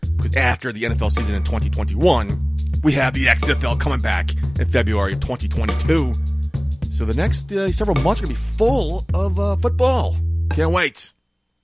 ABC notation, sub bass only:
X:1
M:4/4
L:1/8
Q:"Swing 16ths" 1/4=106
K:D
V:1 name="Sub bass" clef=bass
E,,2 z D,,4- D,, | D,,2 z D,,4- D,, | E,,2 z D,,4 D,, | D,,2 z A,,,4- A,,, |
E,,6 z2 |]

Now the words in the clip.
because after the NFL season in 2021, we have the XFL coming back in February of 2022. So the next uh, several months are going to be full of uh, football. Can't wait.